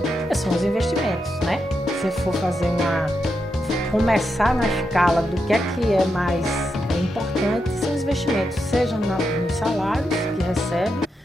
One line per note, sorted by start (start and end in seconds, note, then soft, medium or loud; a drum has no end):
0.00 0.30 B2 medium
0.00 0.27 D#4 medium
0.00 0.27 F#4 medium
0.00 0.05 B4 medium
0.00 0.27 B4 medium
0.00 0.28 D#5 medium
0.00 snare loud
0.04 0.26 D#2 medium
0.04 0.21 D#4 medium
0.04 0.21 F#4 medium
0.04 0.53 A#4 medium
0.04 0.21 B4 medium
0.04 0.22 D#5 medium
0.04 closed hi-hat medium
0.04 tambourine medium
0.19 closed hi-hat soft
0.33 0.68 B1 medium
0.33 0.47 D#4 medium
0.33 0.47 F#4 medium
0.33 0.47 B4 medium
0.33 0.47 D#5 medium
0.33 kick medium
0.33 closed hi-hat medium
0.33 tambourine medium
0.49 0.73 D#4 medium
0.49 0.73 F#4 medium
0.49 0.74 B4 medium
0.49 0.74 D#5 medium
0.49 snare loud
0.49 closed hi-hat medium
0.49 tambourine medium
0.53 0.99 B4 medium
0.78 0.92 D#2 medium
0.78 0.92 D#4 medium
0.78 0.92 F#4 medium
0.78 0.92 B4 medium
0.78 0.92 F5 loud
0.78 kick medium
0.78 closed hi-hat medium
0.78 tambourine medium
0.95 1.18 E1 medium
0.95 1.19 D#4 medium
0.95 1.12 D#4 medium
0.95 1.19 F#4 medium
0.95 1.12 F#4 medium
0.95 1.19 B4 medium
0.95 1.13 B4 medium
0.95 1.13 D#5 loud
0.95 1.44 D#5 loud
0.95 1.19 F5 loud
0.95 snare loud
0.95 closed hi-hat medium
0.95 tambourine medium
1.25 1.38 F1 loud
1.25 1.38 D#4 medium
1.25 1.38 F#4 medium
1.25 1.38 B4 medium
1.25 1.38 D#5 medium
1.25 closed hi-hat medium
1.25 tambourine medium
1.40 1.63 F#1 loud
1.40 1.65 C#4 medium
1.40 1.65 F#4 medium
1.40 1.65 A#4 medium
1.40 1.65 C#5 medium
1.40 kick loud
1.40 snare loud
1.40 closed hi-hat medium
1.40 tambourine medium
1.46 2.64 C#5 loud
1.56 snare soft
1.70 1.83 C#2 medium
1.70 1.84 C#4 medium
1.70 1.84 F#4 medium
1.70 1.84 A#4 medium
1.70 1.84 C#5 medium
1.70 kick medium
1.70 closed hi-hat medium
1.70 tambourine medium
1.87 2.11 C#4 medium
1.87 2.04 C#4 medium
1.87 2.11 F#4 medium
1.87 2.04 F#4 medium
1.87 2.11 A#4 medium
1.87 2.04 A#4 medium
1.87 2.05 C#5 medium
1.87 2.11 D#5 medium
1.87 snare loud
1.87 closed hi-hat medium
1.87 tambourine loud
2.02 muted picked electric bass stroke soft
2.15 2.29 A#1 medium
2.15 2.29 C#4 medium
2.15 2.29 F#4 medium
2.15 2.29 A#4 medium
2.15 2.29 C#5 loud
2.15 kick medium
2.15 closed hi-hat medium
2.15 tambourine soft
2.33 2.55 F#1 medium
2.33 2.56 C#4 medium
2.33 2.57 F#4 medium
2.33 2.56 A#4 medium
2.33 2.57 D#5 medium
2.33 snare loud
2.33 closed hi-hat medium
2.33 tambourine medium
2.61 2.75 A#1 medium
2.61 2.75 C#4 medium
2.61 2.75 F#4 medium
2.61 2.75 A#4 medium
2.61 2.75 C#5 loud
2.61 3.28 C#5 medium
2.61 kick medium
2.61 closed hi-hat medium
2.61 tambourine medium
2.78 3.01 F#1 medium
2.78 3.02 C#4 medium
2.78 2.95 C#4 medium
2.78 3.02 F#4 medium
2.78 2.96 F#4 medium
2.78 3.02 A#4 medium
2.78 2.96 A#4 medium
2.78 3.02 C#5 loud
2.78 2.96 C#5 medium
2.78 snare loud
2.78 closed hi-hat medium
2.78 tambourine medium
3.08 3.20 G1 medium
3.08 3.21 C#4 medium
3.08 3.21 F#4 medium
3.08 3.21 A#4 medium
3.08 3.21 C#5 medium
3.08 closed hi-hat medium
3.08 tambourine medium
3.23 3.46 G#1 loud
3.23 3.96 G#2 medium
3.23 3.48 D#4 medium
3.23 3.48 F#4 medium
3.23 3.48 G#4 medium
3.23 3.49 C5 loud
3.23 4.20 C5 medium
3.23 kick loud
3.23 snare loud
3.23 closed hi-hat medium
3.23 tambourine medium
3.54 3.66 D#2 medium
3.54 3.67 D#4 medium
3.54 3.67 F#4 medium
3.54 3.67 G#4 medium
3.54 3.67 C5 medium
3.54 kick medium
3.54 closed hi-hat medium
3.54 tambourine medium
3.69 3.92 C2 medium
3.69 3.86 G#3 medium
3.69 3.93 D#4 medium
3.69 3.87 D#4 medium
3.69 3.94 F#4 medium
3.69 3.87 F#4 medium
3.69 3.93 G#4 medium
3.69 3.94 C5 medium
3.69 3.87 C5 medium
3.69 snare loud
3.69 closed hi-hat medium
3.69 tambourine loud
3.85 closed hi-hat medium
3.99 4.12 G#1 medium
3.99 4.12 D#4 medium
3.99 4.13 F#4 medium
3.99 4.13 G#4 medium
3.99 4.12 C5 loud
3.99 kick medium
3.99 closed hi-hat medium
3.99 tambourine medium
4.16 4.38 C2 medium
4.16 4.40 D#4 medium
4.16 4.40 F#4 medium
4.16 4.40 G#4 medium
4.16 4.95 A#4 medium
4.16 4.40 C5 medium
4.16 snare loud
4.16 closed hi-hat medium
4.16 tambourine medium
4.44 4.58 G#1 medium
4.44 4.58 D#4 medium
4.44 4.58 F#4 medium
4.44 4.58 G#4 medium
4.44 4.58 D#5 loud
4.44 kick medium
4.44 closed hi-hat medium
4.44 tambourine soft
4.61 4.84 B1 medium
4.61 4.78 G#3 medium
4.61 4.85 D#4 medium
4.61 4.78 D#4 medium
4.61 4.85 F#4 medium
4.61 4.79 F#4 medium
4.61 4.85 G#4 medium
4.61 4.85 C5 loud
4.61 4.79 C5 medium
4.61 snare loud
4.61 closed hi-hat medium
4.61 tambourine medium
4.90 5.03 C2 medium
4.90 5.04 D#4 medium
4.90 5.04 F#4 medium
4.90 5.04 G#4 medium
4.90 5.51 G#4 medium
4.90 5.04 C5 medium
4.90 closed hi-hat medium
4.90 tambourine medium
5.06 5.29 C#2 loud
5.06 5.78 C#3 medium
5.06 5.30 C#4 medium
5.06 5.30 F4 medium
5.06 5.31 G#4 medium
5.06 5.30 C#5 loud
5.06 kick loud
5.06 snare loud
5.06 closed hi-hat loud
5.06 tambourine medium
5.22 snare soft
5.36 5.49 G#2 medium
5.36 5.49 C#4 medium
5.36 5.50 F4 medium
5.36 5.50 G#4 medium
5.36 5.50 B4 medium
5.36 kick medium
5.36 closed hi-hat medium
5.36 tambourine medium
5.53 5.75 F2 medium
5.53 5.77 C#4 medium
5.53 5.69 C#4 medium
5.53 5.77 F4 medium
5.53 5.70 F4 medium
5.53 5.77 G#4 medium
5.53 5.70 G#4 medium
5.53 5.77 C#5 medium
5.53 5.70 C#5 medium
5.53 snare loud
5.53 closed hi-hat medium
5.53 tambourine medium
5.68 closed hi-hat medium
5.81 5.95 C#2 medium
5.81 5.95 C#4 medium
5.81 5.95 F4 medium
5.81 5.96 G#4 medium
5.81 5.96 C#5 medium
5.81 kick medium
5.81 closed hi-hat medium
5.81 tambourine medium
5.97 6.10 F2 medium
5.97 6.22 C#4 medium
5.97 6.22 F4 medium
5.97 6.22 G#4 medium
5.97 6.22 C#5 medium
5.97 snare loud
5.97 closed hi-hat medium
5.97 tambourine medium
6.14 6.25 C#2 medium
6.27 6.41 C#4 loud
6.27 6.41 F4 loud
6.27 6.41 G#4 loud
6.27 6.41 C#5 loud
6.27 kick medium
6.27 closed hi-hat medium
6.27 tambourine medium
6.37 6.43 D#2 medium
6.43 6.67 C#2 medium
6.43 6.67 C#4 loud
6.43 6.61 C#4 medium
6.43 6.67 F4 loud
6.43 6.61 F4 medium
6.43 6.67 G#4 loud
6.43 6.61 G#4 medium
6.43 6.62 C#5 medium
6.43 6.68 D#5 loud
6.43 snare medium
6.43 tambourine medium
6.73 6.81 F1 medium
6.73 6.87 C#4 medium
6.73 6.87 F4 medium
6.73 6.87 G#4 medium
6.73 6.87 C#5 medium
6.73 mid tom medium
6.73 tambourine medium
6.82 floor tom medium
6.89 7.12 F#1 medium
6.89 7.13 C#4 loud
6.89 7.13 F#4 medium
6.89 7.14 A#4 medium
6.89 7.13 C#5 loud
6.89 kick loud
6.89 snare loud
6.89 crash medium
6.89 tambourine medium
7.18 7.54 C#2 medium
7.18 7.32 C#4 loud
7.18 7.32 F#4 medium
7.18 7.32 A#4 medium
7.18 7.32 C#5 loud
7.18 closed hi-hat medium
7.18 tambourine medium
7.35 7.59 C#4 medium
7.35 7.52 C#4 medium
7.35 7.59 F#4 medium
7.35 7.52 F#4 medium
7.35 7.84 F#4 medium
7.35 7.59 A#4 medium
7.35 7.53 A#4 medium
7.35 7.59 C#5 medium
7.35 7.53 C#5 medium
7.35 snare loud
7.35 closed hi-hat medium
7.35 tambourine medium
7.64 7.78 A#1 medium
7.64 7.78 C#4 medium
7.64 7.78 F#4 medium
7.64 7.78 A#4 medium
7.64 7.78 C#5 medium
7.64 kick medium
7.64 closed hi-hat medium
7.64 tambourine soft
7.82 8.04 F#1 medium
7.82 8.06 C#4 medium
7.82 8.06 F#4 medium
7.82 8.06 A#4 medium
7.82 8.55 A#4 loud
7.82 8.06 C#5 medium
7.82 snare loud
7.82 closed hi-hat medium
7.82 tambourine medium
8.11 8.23 A#1 medium
8.11 8.24 C#4 medium
8.11 8.25 F#4 medium
8.11 8.25 A#4 medium
8.11 8.25 C#5 medium
8.11 kick medium
8.11 closed hi-hat medium
8.11 tambourine medium
8.27 8.49 E1 medium
8.27 8.51 C#4 medium
8.27 8.44 C#4 medium
8.27 8.52 F#4 medium
8.27 8.44 F#4 medium
8.27 8.51 A#4 medium
8.27 8.44 A#4 medium
8.27 8.51 C#5 loud
8.27 8.45 C#5 medium
8.27 snare loud
8.27 closed hi-hat medium
8.27 tambourine medium
8.56 8.69 F1 medium
8.56 8.70 C#4 medium
8.56 8.70 F#4 medium
8.56 8.70 A#4 medium
8.56 8.71 C#5 medium
8.56 kick medium
8.56 closed hi-hat medium
8.56 tambourine medium
8.72 8.95 F#1 medium
8.72 8.97 D#4 loud
8.72 8.97 F#4 medium
8.72 8.96 A#4 medium
8.72 8.97 D#5 loud
8.72 kick loud
8.72 snare loud
8.72 closed hi-hat medium
8.72 tambourine medium
8.89 snare soft
9.02 9.15 B1 medium
9.02 9.15 D#4 loud
9.02 9.16 F#4 medium
9.02 9.16 A#4 medium
9.02 9.16 C#5 loud
9.02 closed hi-hat medium
9.02 tambourine medium
9.19 9.41 A#1 medium
9.19 9.43 D#4 medium
9.19 9.35 D#4 medium
9.19 9.43 F#4 medium
9.19 9.35 F#4 medium
9.19 9.43 A#4 medium
9.19 9.67 A#4 medium
9.19 9.36 A#4 medium
9.19 9.43 D#5 medium
9.19 9.36 D#5 medium
9.19 snare loud
9.19 closed hi-hat medium
9.19 tambourine medium
9.49 9.61 F#1 medium
9.49 9.62 D#4 medium
9.49 9.62 F#4 medium
9.49 9.62 A#4 medium
9.49 9.62 F5 medium
9.49 kick medium
9.49 closed hi-hat medium
9.49 tambourine medium
9.65 9.87 A#1 medium
9.65 9.89 D#4 medium
9.65 10.37 D#4 medium
9.65 9.89 F#4 medium
9.65 9.89 A#4 medium
9.65 9.89 D#5 medium
9.65 snare loud
9.65 closed hi-hat medium
9.65 tambourine medium
9.95 10.07 F#1 medium
9.95 10.08 D#4 medium
9.95 10.08 F#4 medium
9.95 10.08 A#4 medium
9.95 10.08 D#5 medium
9.95 kick medium
9.95 closed hi-hat medium
9.95 tambourine soft
10.10 10.33 A1 medium
10.10 10.34 D#4 medium
10.10 10.27 D#4 medium
10.10 10.34 F#4 medium
10.10 10.27 F#4 medium
10.10 10.34 A#4 medium
10.10 10.28 A#4 medium
10.10 10.35 D#5 loud
10.10 10.28 D#5 medium
10.10 snare loud
10.10 closed hi-hat medium
10.10 tambourine medium
10.40 10.52 A#1 medium
10.40 10.53 D#4 medium
10.40 10.53 F#4 medium
10.40 10.53 A#4 medium
10.40 10.53 F5 medium
10.40 kick medium
10.40 closed hi-hat medium
10.40 tambourine medium
10.56 10.78 B1 loud
10.56 11.06 B2 medium
10.56 10.80 D#4 loud
10.56 10.80 F#4 loud
10.56 10.80 B4 loud
10.56 10.81 D#5 loud
10.56 kick loud
10.56 snare loud
10.56 closed hi-hat medium
10.56 tambourine medium
10.86 10.98 F#2 medium
10.86 10.99 D#4 loud
10.86 10.99 F#4 medium
10.86 10.99 B4 loud
10.86 10.99 D#5 loud
10.86 closed hi-hat medium
10.86 tambourine medium
11.02 11.06 D#2 medium
11.02 11.06 D#4 medium
11.02 11.06 F#4 medium
11.02 11.06 D#5 medium
11.02 snare loud
11.02 closed hi-hat medium